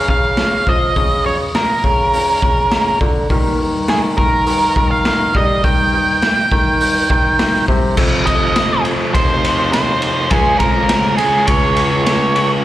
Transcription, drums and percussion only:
0.08 kick medium
0.37 snare loud
0.37 open hi-hat medium
0.67 kick medium
0.96 kick loud
0.96 open hi-hat medium
1.54 snare loud
1.54 open hi-hat medium
1.84 kick medium
2.13 open hi-hat medium
2.42 kick medium
2.71 snare loud
2.71 open hi-hat medium
3.01 kick medium
3.30 kick medium
3.30 open hi-hat medium
3.88 snare loud
3.88 open hi-hat medium
4.18 kick medium
4.47 open hi-hat medium
4.76 kick medium
5.05 snare loud
5.05 open hi-hat medium
5.35 kick medium
5.64 kick loud
5.64 open hi-hat medium
6.22 snare loud
6.22 open hi-hat medium
6.52 kick medium
6.80 open hi-hat medium
7.10 kick medium
7.39 snare loud
7.39 open hi-hat medium
7.54 snare soft
7.68 kick medium
7.97 kick loud
7.97 crash loud
8.27 kick medium
8.27 ride medium
8.56 snare loud
8.56 ride medium
8.85 ride medium
9.15 kick loud
9.15 ride medium
9.44 ride medium
9.73 snare loud
9.73 ride loud
10.02 ride medium
10.30 kick loud
10.30 ride loud
10.60 kick medium
10.60 ride medium
10.89 snare loud
10.89 ride loud
11.18 ride medium
11.47 kick loud
11.47 ride loud
11.77 ride medium
12.06 snare loud
12.06 ride loud
12.36 ride medium

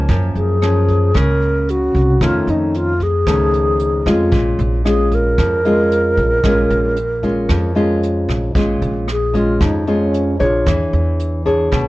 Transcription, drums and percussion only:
0.08 kick medium
0.08 closed hi-hat soft
0.36 closed hi-hat soft
0.62 cross-stick medium
0.62 closed hi-hat soft
0.88 kick soft
0.88 closed hi-hat soft
1.15 kick soft
1.15 cross-stick medium
1.15 closed hi-hat soft
1.42 closed hi-hat soft
1.69 closed hi-hat soft
1.95 kick soft
1.95 closed hi-hat soft
2.21 kick medium
2.21 cross-stick medium
2.21 closed hi-hat soft
2.48 closed hi-hat soft
2.74 closed hi-hat soft
3.00 kick soft
3.00 closed hi-hat soft
3.27 kick medium
3.27 cross-stick medium
3.27 closed hi-hat soft
3.53 closed hi-hat soft
3.79 closed hi-hat soft
4.06 kick soft
4.06 cross-stick medium
4.06 closed hi-hat soft
4.32 kick medium
4.32 closed hi-hat soft
4.59 closed hi-hat soft
4.86 cross-stick soft
4.86 closed hi-hat soft
5.12 kick soft
5.12 closed hi-hat soft
5.38 kick medium
5.38 cross-stick medium
5.38 closed hi-hat soft
5.65 closed hi-hat soft
5.91 closed hi-hat soft
6.17 kick soft
6.17 closed hi-hat soft
6.44 kick medium
6.44 cross-stick medium
6.44 closed hi-hat soft
6.70 closed hi-hat soft
6.96 closed hi-hat soft
7.23 kick soft
7.23 closed hi-hat soft
7.49 kick medium
7.49 cross-stick medium
7.49 closed hi-hat soft
7.76 closed hi-hat soft
8.03 closed hi-hat soft
8.29 kick soft
8.29 cross-stick medium
8.29 closed hi-hat soft
8.55 kick medium
8.55 closed hi-hat soft
8.82 closed hi-hat soft
9.08 cross-stick medium
9.08 closed hi-hat soft
9.34 kick soft
9.34 closed hi-hat soft
9.61 kick medium
9.61 cross-stick medium
9.61 closed hi-hat soft
9.87 closed hi-hat soft
10.14 closed hi-hat soft
10.40 kick soft
10.40 closed hi-hat soft
10.67 kick medium
10.67 cross-stick medium
10.67 closed hi-hat soft
10.93 closed hi-hat soft
11.19 closed hi-hat soft
11.46 kick soft
11.46 closed hi-hat soft
11.72 kick medium
11.72 cross-stick medium
11.72 closed hi-hat soft

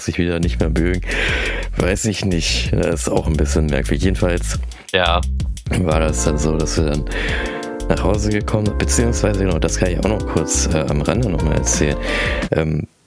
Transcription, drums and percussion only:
0.43 kick loud
0.43 closed hi-hat medium
0.60 kick medium
0.60 closed hi-hat medium
0.77 closed hi-hat medium
0.94 closed hi-hat medium
1.11 closed hi-hat medium
1.28 kick loud
1.28 closed hi-hat medium
1.46 closed hi-hat medium
1.63 closed hi-hat medium
1.80 kick loud
1.80 closed hi-hat medium
1.97 closed hi-hat medium
2.14 closed hi-hat medium
2.31 closed hi-hat medium
2.49 closed hi-hat medium
2.66 kick loud
2.66 closed hi-hat medium
2.83 closed hi-hat medium
2.92 kick medium
3.00 closed hi-hat medium
3.17 kick loud
3.17 closed hi-hat medium
3.34 kick medium
3.34 closed hi-hat medium
3.51 closed hi-hat medium
3.69 closed hi-hat medium
3.86 closed hi-hat medium
4.03 kick loud
4.03 closed hi-hat medium
4.20 closed hi-hat medium
4.37 closed hi-hat medium
4.54 kick loud
4.54 closed hi-hat medium
4.72 closed hi-hat medium
4.89 closed hi-hat medium
5.06 closed hi-hat medium
5.23 closed hi-hat medium
5.40 kick loud
5.40 closed hi-hat medium
5.57 closed hi-hat medium
5.66 kick medium
5.74 closed hi-hat medium
5.91 kick loud
5.91 closed hi-hat medium
6.09 kick medium
6.09 closed hi-hat medium
6.26 closed hi-hat medium
6.43 closed hi-hat medium
6.60 closed hi-hat medium
6.77 kick loud
6.77 closed hi-hat medium
6.94 closed hi-hat medium
7.12 closed hi-hat medium
7.29 kick loud
7.29 closed hi-hat medium
7.46 closed hi-hat medium
7.63 closed hi-hat medium
7.80 closed hi-hat medium
7.97 closed hi-hat medium
8.14 kick medium
8.14 closed hi-hat medium
8.31 closed hi-hat medium
8.41 kick medium
8.49 closed hi-hat medium
8.66 kick medium
8.66 closed hi-hat medium
8.83 kick medium
8.83 closed hi-hat medium
9.00 closed hi-hat medium
9.17 closed hi-hat medium
9.34 closed hi-hat medium
9.51 kick loud
9.51 closed hi-hat medium
9.68 closed hi-hat medium
9.86 closed hi-hat medium
10.03 kick medium
10.03 closed hi-hat medium
10.20 kick medium
10.20 closed hi-hat medium
10.37 closed hi-hat medium
10.54 closed hi-hat medium
10.71 closed hi-hat medium
10.88 kick medium
10.88 closed hi-hat medium
11.06 closed hi-hat medium
11.15 kick medium
11.23 closed hi-hat medium
11.40 kick loud
11.40 closed hi-hat medium
11.57 kick medium
11.57 closed hi-hat medium
11.74 snare loud
11.74 closed hi-hat medium
11.91 closed hi-hat medium
12.09 snare soft
12.09 closed hi-hat medium
12.26 kick loud
12.26 closed hi-hat medium
12.43 snare loud
12.43 closed hi-hat medium

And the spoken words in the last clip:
sich wieder nicht mehr mögen, weiß ich nicht. Das ist auch ein bisschen merkwürdig. Jedenfalls ja. war das dann so, dass wir dann nach Hause gekommen, beziehungsweise genau, das kann ich auch noch kurz äh, am Rande nochmal erzählen. Ähm,